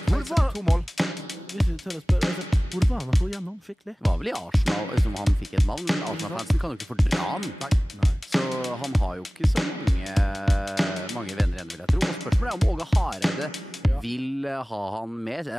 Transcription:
0.08 kick loud
0.08 closed hi-hat medium
0.27 closed hi-hat medium
0.37 kick loud
0.37 closed hi-hat loud
0.55 closed hi-hat soft
0.68 kick medium
0.68 closed hi-hat medium
0.88 closed hi-hat medium
0.98 snare loud
0.98 closed hi-hat medium
1.17 closed hi-hat soft
1.30 closed hi-hat medium
1.49 closed hi-hat medium
1.60 kick loud
1.60 closed hi-hat loud
1.79 closed hi-hat soft
1.90 closed hi-hat medium
2.09 kick medium
2.09 closed hi-hat medium
2.21 snare loud
2.21 closed hi-hat medium
2.41 closed hi-hat soft
2.53 kick loud
2.53 closed hi-hat medium
2.72 closed hi-hat soft
2.82 kick loud
2.82 closed hi-hat medium
3.00 closed hi-hat soft
3.13 kick medium
3.13 closed hi-hat medium
3.33 closed hi-hat medium
4.05 kick loud
4.05 closed hi-hat medium
4.35 closed hi-hat medium
4.54 kick medium
4.54 closed hi-hat medium
4.66 snare loud
4.66 closed hi-hat medium
4.97 kick loud
4.97 closed hi-hat medium
5.16 closed hi-hat soft
5.26 kick loud
5.26 closed hi-hat medium
5.45 closed hi-hat soft
5.58 kick medium
5.58 closed hi-hat medium
5.78 closed hi-hat medium
5.87 snare loud
5.87 closed hi-hat medium
6.07 closed hi-hat soft
6.19 closed hi-hat medium
6.39 closed hi-hat medium
6.50 kick loud
6.50 closed hi-hat medium
6.80 closed hi-hat medium
6.99 kick medium
6.99 closed hi-hat medium
7.11 snare loud
7.11 closed hi-hat medium
7.43 closed hi-hat medium
7.61 closed hi-hat soft
7.71 kick loud
7.71 closed hi-hat medium
7.90 closed hi-hat soft
8.03 kick medium
8.03 closed hi-hat medium
8.22 closed hi-hat medium
8.32 snare loud
8.32 closed hi-hat medium
8.52 closed hi-hat soft
8.64 closed hi-hat medium
8.84 closed hi-hat medium
8.95 kick loud
8.95 closed hi-hat medium
9.25 closed hi-hat medium
9.44 kick medium
9.44 closed hi-hat medium
9.56 snare loud
9.56 closed hi-hat medium
9.87 kick loud
9.87 closed hi-hat medium
10.06 closed hi-hat soft
10.16 kick loud
10.16 closed hi-hat medium
10.35 closed hi-hat soft
10.48 kick medium
10.48 closed hi-hat medium
10.67 closed hi-hat medium
10.77 snare loud
10.77 closed hi-hat medium
10.96 closed hi-hat soft
11.09 closed hi-hat medium
11.29 closed hi-hat medium
11.40 kick loud
11.40 closed hi-hat medium
11.58 closed hi-hat soft
11.70 closed hi-hat medium
11.89 kick medium
11.89 closed hi-hat medium
12.01 snare loud
12.01 closed hi-hat medium
12.21 closed hi-hat soft
12.32 kick medium
12.32 closed hi-hat medium
12.51 closed hi-hat soft
12.61 kick loud
12.61 closed hi-hat medium
12.80 closed hi-hat soft
12.93 kick medium
12.93 closed hi-hat medium
13.12 closed hi-hat medium
13.22 snare loud
13.22 closed hi-hat medium
13.41 closed hi-hat soft
13.54 closed hi-hat medium
13.74 closed hi-hat medium
13.85 kick loud

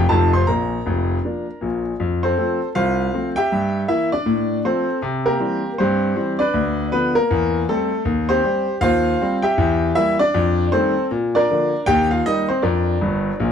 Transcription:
0.09 0.41 F1 medium
0.09 0.41 F2 medium
0.09 0.30 F3 medium
0.09 0.31 C4 medium
0.09 0.31 D#4 soft
0.09 0.31 A4 medium
0.09 0.29 A5 medium
0.33 0.47 C5 medium
0.33 0.45 C6 medium
0.47 0.78 A#1 medium
0.47 0.77 A#2 medium
0.47 1.81 A#4 medium
0.47 1.64 A#5 medium
0.86 1.16 F1 medium
0.86 1.16 F2 medium
1.25 1.45 F3 soft
1.25 1.45 A#3 soft
1.25 1.45 D4 soft
1.61 1.92 A#1 medium
1.61 1.91 A#2 medium
2.00 2.32 F2 medium
2.23 2.37 C4 medium
2.23 2.72 A4 medium
2.23 2.67 C5 medium
2.38 2.58 F3 soft
2.38 2.58 A3 soft
2.38 2.59 C4 soft
2.75 3.07 C2 medium
2.75 3.33 F4 medium
2.75 3.33 C5 medium
2.75 3.27 F5 loud
3.13 3.34 F3 soft
3.13 3.35 A3 medium
3.13 3.35 C4 medium
3.36 3.86 G4 medium
3.36 3.86 E5 medium
3.36 3.81 G5 loud
3.52 3.84 G2 medium
3.88 4.09 E3 soft
3.88 4.10 A#3 medium
3.88 4.11 E4 medium
3.88 4.08 E5 medium
4.12 4.62 D4 medium
4.12 4.57 D5 medium
4.26 4.59 A2 medium
4.64 4.85 F3 medium
4.64 4.86 A3 soft
4.64 5.00 C4 medium
4.64 5.01 A4 medium
4.64 4.97 C5 medium
5.02 5.35 C3 medium
5.26 5.75 A#3 medium
5.26 5.75 G4 medium
5.26 5.71 A#4 medium
5.40 5.61 E3 soft
5.40 5.61 G3 soft
5.40 5.61 C4 medium
5.78 6.12 G2 medium
5.78 6.15 C4 medium
5.78 6.37 G4 medium
5.78 6.31 C5 medium
6.16 6.37 E3 soft
6.16 6.37 G3 soft
6.16 6.38 C4 medium
6.39 6.89 D4 medium
6.39 6.89 B4 medium
6.39 6.84 D5 medium
6.54 6.86 D2 medium
6.92 7.14 D3 medium
6.92 7.14 F3 soft
6.92 7.15 B3 medium
6.92 7.12 B4 loud
7.15 7.66 A#3 medium
7.15 7.60 A#4 loud
7.31 7.63 E2 medium
7.69 7.90 G3 soft
7.69 8.05 A3 medium
7.69 7.90 C4 medium
7.69 8.01 A4 loud
8.05 8.38 D#2 medium
8.29 8.43 C4 medium
8.29 8.79 G4 medium
8.29 8.74 C5 loud
8.44 8.65 G3 soft
8.44 8.65 C4 medium
8.81 9.14 D#2 medium
8.81 9.40 F4 medium
8.81 9.40 C5 medium
8.81 9.34 F5 loud
9.21 9.42 G3 medium
9.21 9.42 C4 medium
9.42 9.93 G4 medium
9.42 9.93 E5 medium
9.42 9.88 G5 loud
9.58 9.91 E2 medium
9.95 10.17 E3 medium
9.95 10.18 G3 medium
9.95 10.17 A#3 medium
9.95 10.18 E4 medium
9.95 10.16 E5 loud
10.19 10.69 D4 medium
10.19 10.65 D5 loud
10.34 10.67 F2 medium
10.72 10.94 D#3 medium
10.72 10.94 G3 medium
10.72 10.94 A3 medium
10.72 11.09 C4 medium
10.72 11.09 A4 medium
10.72 11.05 C5 loud
11.11 11.43 A#2 medium
11.35 11.84 D4 medium
11.35 11.84 A#4 medium
11.35 11.79 D5 loud
11.50 11.71 D3 medium
11.50 11.71 F3 medium
11.50 11.72 A#3 medium
11.86 12.20 D#2 loud
11.86 12.09 G4 medium
11.86 12.07 G5 loud
12.11 12.25 F4 medium
12.11 12.23 F5 medium
12.26 12.47 D#3 medium
12.26 12.47 G3 medium
12.26 12.48 A#3 medium
12.26 12.48 D#4 medium
12.26 12.46 D#5 loud
12.49 12.63 C4 medium
12.49 12.61 C5 medium
12.62 12.96 F2 medium
12.62 13.51 D4 medium
12.62 13.51 A#4 medium
12.62 13.51 D5 medium
13.01 13.30 G1 medium
13.01 13.30 G2 medium
13.40 13.51 A#1 medium
13.40 13.51 A#2 medium

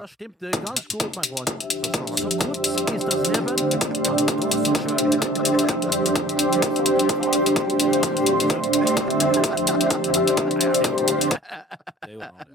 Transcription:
0.53 11.36 D4 medium
0.53 kick loud
0.53 closed hi-hat soft
0.58 11.36 G4 medium
0.67 closed hi-hat soft
0.76 11.36 C5 medium
0.76 closed hi-hat medium
0.86 2.41 E5 medium
0.90 closed hi-hat soft
1.00 kick loud
1.00 closed hi-hat medium
1.14 closed hi-hat soft
1.23 2.41 F3 medium
1.23 closed hi-hat loud
1.37 closed hi-hat medium
1.47 kick loud
1.47 closed hi-hat medium
1.60 closed hi-hat soft
1.70 closed hi-hat medium
1.84 closed hi-hat medium
1.94 kick loud
1.94 closed hi-hat medium
2.07 closed hi-hat soft
2.17 closed hi-hat medium
2.31 closed hi-hat medium
2.41 kick loud
2.41 closed hi-hat soft
2.54 closed hi-hat soft
2.64 closed hi-hat medium
2.78 closed hi-hat soft
2.87 kick loud
2.87 closed hi-hat medium
3.01 closed hi-hat soft
3.11 4.28 A3 medium
3.11 closed hi-hat medium
3.25 closed hi-hat medium
3.34 kick loud
3.34 closed hi-hat medium
3.39 6.15 E5 medium
3.48 closed hi-hat soft
3.58 closed hi-hat medium
3.71 closed hi-hat soft
3.81 kick loud
3.81 closed hi-hat medium
3.95 closed hi-hat soft
4.05 closed hi-hat medium
4.18 closed hi-hat medium
4.28 kick loud
4.28 closed hi-hat soft
4.42 closed hi-hat soft
4.51 closed hi-hat medium
4.65 closed hi-hat soft
4.75 kick loud
4.75 closed hi-hat soft
4.89 closed hi-hat soft
4.98 6.16 F3 medium
4.98 closed hi-hat medium
5.12 closed hi-hat soft
5.22 kick loud
5.22 closed hi-hat soft
5.35 closed hi-hat soft
5.45 closed hi-hat medium
5.59 closed hi-hat soft
5.69 kick loud
5.69 closed hi-hat soft
5.82 closed hi-hat soft
5.92 closed hi-hat medium
6.06 closed hi-hat soft
6.15 kick loud
6.15 closed hi-hat soft
6.29 closed hi-hat soft
6.39 closed hi-hat medium
6.53 closed hi-hat soft
6.62 kick loud
6.62 closed hi-hat soft
6.76 closed hi-hat soft
6.86 8.03 A3 medium
6.86 closed hi-hat medium
6.99 closed hi-hat soft
7.09 kick loud
7.09 closed hi-hat soft
7.23 closed hi-hat soft
7.33 closed hi-hat medium
7.39 9.90 E5 medium
7.46 closed hi-hat soft
7.56 kick loud
7.56 closed hi-hat soft
7.70 closed hi-hat soft
7.80 closed hi-hat medium
7.93 closed hi-hat soft
8.03 kick loud
8.03 closed hi-hat soft
8.17 closed hi-hat soft
8.26 closed hi-hat medium
8.40 closed hi-hat soft
8.50 kick loud
8.50 closed hi-hat soft
8.64 closed hi-hat soft
8.73 9.91 F3 medium
8.73 closed hi-hat medium
8.87 closed hi-hat soft
8.97 kick loud
8.97 closed hi-hat soft
9.10 closed hi-hat soft
9.20 closed hi-hat medium
9.34 closed hi-hat soft
9.44 kick loud
9.44 closed hi-hat soft
9.57 closed hi-hat soft
9.67 closed hi-hat medium
9.81 closed hi-hat soft
9.90 kick loud
9.90 closed hi-hat soft
10.04 closed hi-hat soft
10.14 closed hi-hat medium
10.28 closed hi-hat medium
10.37 kick loud
10.37 closed hi-hat medium
10.51 closed hi-hat soft
10.61 11.36 A3 medium
10.61 closed hi-hat medium
10.74 closed hi-hat medium
10.79 11.36 E5 medium
10.84 kick loud
10.84 closed hi-hat soft
10.98 closed hi-hat soft
11.08 closed hi-hat medium
11.21 closed hi-hat medium
11.31 kick loud
11.31 closed hi-hat medium

